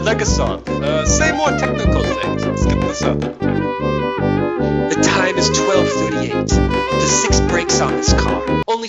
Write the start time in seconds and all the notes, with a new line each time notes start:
Already playing: D#2
0.07 C4 D#4 G#4, davul high
0.26 G1 B3 D4 B4, davul low
0.46 B3 D4, davul high
0.58 davul high
0.66 D2 B3 D4 C5, davul high
0.80 D5
0.87 B3 D4, davul high
0.93 D#5, davul high
1.06 G1 B3 D4 D5, davul low
1.20 F5
1.25 B3 D4, davul high
1.34 G5, davul high
1.46 D2 B3 D4 F5, davul high
1.59 D#5
1.65 B3 D4, davul high
1.73 D5, davul high
1.84 G#1 C4 D#4 D#5, davul low
1.98 D5
2.04 C4 D#4, davul high
2.12 C5, davul high
2.23 G#1 C4 D#4, davul high
2.36 D5
2.43 C4 D#4, davul high
2.49 C5
2.54 davul high
2.61 G1 B3 B4, davul low
2.66 D4
2.73 C5, davul high
2.81 B3 D4, davul high
2.90 D5, davul high
3.00 D2 B3, davul high
3.05 D4
3.14 davul high
3.22 B3 D4, davul high
3.33 davul high
3.40 G1 B3 D4 G4
3.47 F4 G#4
3.52 D#4 G4
3.60 B3 D4 G4 B4
3.79 D2 B3 D4 G4 C5
3.99 B3 D4 G4 B4
4.18 G1 B3 D4 G4
4.37 B3 D4 F4 G#4
4.57 D2 B3 D4 G4
4.78 B3 D4
4.95 G#1 C4 D#4 G#4
5.00 D#4
5.05 G4 B4
5.16 C4 D#4
5.25 G#4 C5
5.31 G#4 B4
5.35 D#2 C4 D#4
5.51 C4 G#4 C5
5.57 D#4
5.71 G#1 C4 D#4 G#4 D5
5.90 C4 G#4 C5
5.94 C2 D#4
6.09 D#4 G#4
6.13 B1 C4 D#4
6.30 G#1 C4 D#4 F4 G#4
6.48 G1 D4 G4, davul low
6.53 B3 D4
6.64 davul high
6.68 B3 G4 B4
6.72 D4, davul high
6.87 B3 D4 G4 C5
6.91 D2, davul high
7.09 B3 D4 G4 B4, davul high
7.21 davul high
7.27 G1 B3 D4 G4, davul low
7.31 D4
7.41 davul high
7.47 B3 D4 F4 G#4, davul high
7.66 D2 D4 G4, davul high
7.70 B3 D4
7.86 B3 D#4 G4, davul high
7.90 D4
7.99 davul high
8.06 G#1 C4 D#4 G#4, davul low
8.17 G4 B4, davul high
8.28 C4 D#4, davul high
8.37 G#4 C5
8.46 D#2 C4 D#4 G#4 B4, davul high